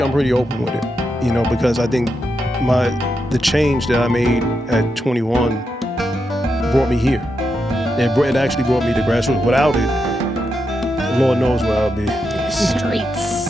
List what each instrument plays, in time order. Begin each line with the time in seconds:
Already playing: upright bass E2, grand piano G#3 C4
0.05 high conga, high timbale
0.20 upright bass A1, high conga
0.36 high conga, high timbale
0.51 high conga, high timbale
0.67 grand piano G4 C5 E5 G5, high conga, high timbale
0.82 grand piano F4 F5, high conga
0.98 upright bass E2, grand piano B2 C3 G3 G4 C5 E5 G5, high conga, low conga, high timbale
1.14 high conga
1.29 grand piano G4 C5 E5 G5, high conga
1.45 upright bass D2, grand piano A4 C5 E5 A5, high conga, high timbale
1.60 high conga
1.75 grand piano C3 E3 F#3 B3, high conga, high timbale
1.91 high conga
2.07 high conga, high timbale
2.22 upright bass A1, grand piano G4 G5, high conga
2.38 grand piano F#4 C5 D5 F#5, high conga, high timbale
2.54 grand piano G4 G5, high conga, high timbale
2.69 upright bass G1, high conga
2.85 grand piano G4 G5, high conga, high timbale
3.00 grand piano E3 F3 A3 B3 B4 F5 G5 B5, high timbale
3.17 high conga, high timbale
3.31 high conga
3.47 upright bass E1, high conga, low conga, high timbale
3.63 grand piano D3 G#3 C4 B5, high conga
3.74 grand piano A5
3.78 high conga
3.84 grand piano B5
3.94 upright bass A1, grand piano C6, high conga, high timbale, low timbale
4.10 grand piano A5, high conga
4.25 upright bass A1, grand piano E4 G4 A4, high conga, high timbale
4.40 upright bass A1, grand piano E4 G4 A4, high conga, high timbale
4.72 upright bass A1, grand piano E4 G4 A4, high conga, high timbale
5.35 upright bass D2, grand piano D4 F#4 A4, high conga, high timbale
5.51 high conga, low agogo
5.66 grand piano B3 B4 B5, high conga, low agogo
5.82 grand piano F3 F4 F5, high conga
5.97 upright bass G2, tenor saxophone A#3, grand piano D4 D5 D6, high conga, low conga, low agogo
6.13 tenor saxophone B3, high conga, low conga, low agogo
6.29 grand piano B3 B4 B5, tenor saxophone D4, high conga
6.44 upright bass C2, tenor saxophone E4, high conga, low agogo
6.60 tenor saxophone A#3, grand piano E4 E5 E6, high conga
6.75 grand piano E3 E4 E5, high conga, low agogo
6.91 high conga
7.07 grand piano G3 G4 G5, high conga, low agogo
7.22 upright bass C2, high conga
7.38 grand piano E3 E4 E5, tenor saxophone C4, high conga, low agogo
7.54 upright bass A1, grand piano A#3 A#4 A#5, high conga
7.70 upright bass G1, tenor saxophone E4, high conga, low timbale, low agogo
7.85 tenor saxophone D4, grand piano F4 F5 F6, high conga, low agogo
8.01 high conga, low agogo
8.16 grand piano B3 B4 B5, high conga, low agogo
8.32 grand piano F3 F4 F5, tenor saxophone D4, high conga
8.48 upright bass D2, grand piano D4 D5 D6, high conga, low conga, low agogo
8.64 tenor saxophone F4, high conga, low agogo
8.79 grand piano B3 B4 B5, tenor saxophone E4, high conga
8.95 upright bass G1, high conga, low agogo
9.10 grand piano F4 F5 F6, high conga
9.26 grand piano F3 F4 F5, tenor saxophone F4, high conga, high timbale, low agogo
9.42 high conga, high timbale
9.56 grand piano B3 B4 B5, tenor saxophone A4, high conga, low timbale, low agogo
9.73 upright bass B1, tenor saxophone G4, high conga, high timbale
9.88 grand piano F3 F4 F5, high conga, low agogo
10.03 upright bass B1, grand piano D4 D5 D6, high conga, low timbale
10.20 upright bass C2, high conga, low timbale, low agogo
10.36 grand piano E4 E5 E6, high conga, low timbale, low agogo
10.51 tenor saxophone F4, high conga, low agogo
10.67 grand piano G3 G4 G5, tenor saxophone E4, high conga, low agogo
10.83 grand piano E3 E4 E5, high conga
10.98 upright bass G2, grand piano A#3 A#4 A#5, tenor saxophone E4, high conga, low conga, low agogo
11.14 high conga, low agogo
11.29 grand piano G3 G4 G5, high conga
11.44 upright bass C#2, tenor saxophone D4, high conga, low agogo
11.60 grand piano E4 E5 E6, tenor saxophone E4, high conga
11.76 grand piano E3 E4 E5, high conga, low agogo
11.92 high conga
12.07 grand piano G3 G4 G5, tenor saxophone F4, high conga, low agogo
12.23 upright bass C#2, tenor saxophone E4, high conga
12.38 grand piano E3 E4 E5, high conga, low agogo
12.53 upright bass A1, grand piano A#3 A#4 A#5, tenor saxophone E4, high conga
12.69 upright bass G1, high conga, low agogo
12.84 grand piano F4 F5 F6, high conga, low agogo
13.00 tenor saxophone D4, high conga, low agogo
13.15 grand piano B3 B4 B5, tenor saxophone F4, high conga, low agogo
13.31 grand piano F3 F4 F5, high conga